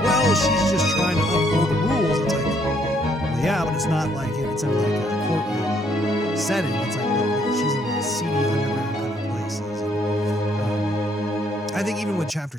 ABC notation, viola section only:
X:1
M:3/4
L:1/8
Q:1/4=149
K:G#m
V:1 name="Viola section"
d2 c2 A2 | G2 B2 d2 | c4 A2 | B4- B z |
[F,D] [G,^B,] [F,D] [G,B,] [F,D] [G,B,] | [E,C] [G,E] [E,C] [G,E] [E,C] [G,E] | [D,B,] G, [D,B,] G, [D,B,] G, | [E,C] [G,E] [E,C] [G,E] [E,C] [G,E] |
[G,D]6- | [G,D]6 |]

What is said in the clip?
well, she's just trying to uphold the rules. It's like, well, yeah, but it's not like it, it's in like a courtroom setting. It's like the, the, she's in these seedy underground kind of places, and um, I think even with chapter